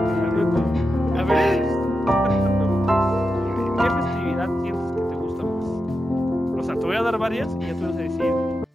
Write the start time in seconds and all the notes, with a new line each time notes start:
Already playing: D2 A2 F3 A3 E4 F4 A4 F5 G5 A5 B5 C6 D6 E6 F6 G6 A6
0.16 E4
0.35 F3
0.55 D#2
0.76 A#2
0.94 C4
1.11 F4
1.30 G4 A#4 D#5 G5 A#5
1.50 F4
1.69 C4
1.88 A#3
2.07 C2 D5 G5 A#5 D6
2.28 G2
2.48 C4
2.69 F4
2.88 G4 E5 A5 C6 E6
3.12 A#4
3.35 F4
3.57 A#3
3.78 F2 F5 B5 D6 F6
4.01 C3
4.25 C4
4.48 F4
4.73 G4
4.96 A4
5.20 F4
5.43 A3
5.66 F2
5.88 C3
6.10 C4
6.32 F4
6.53 G4
6.75 A4
6.98 F4
7.20 A3
7.40 F2
7.82 E4
8.20 C4 C5